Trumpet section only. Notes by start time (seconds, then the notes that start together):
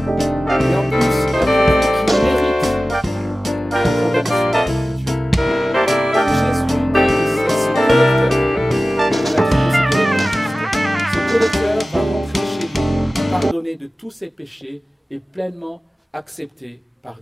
0.46 A4 D5 D#5 F5
2.90 A#4 D5 F5 G5
3.71 A#4 D5 F5 G5
4.52 A#4 D5 E5 A5
5.74 A#4 D5 E5 A5
6.14 A4 D5 D#5 G5
6.94 A4 D5 D#5 G5
7.75 A#4 D5 E5 A5
8.97 A#4 D5 E5 A5
9.37 A4 D5 D#5 A5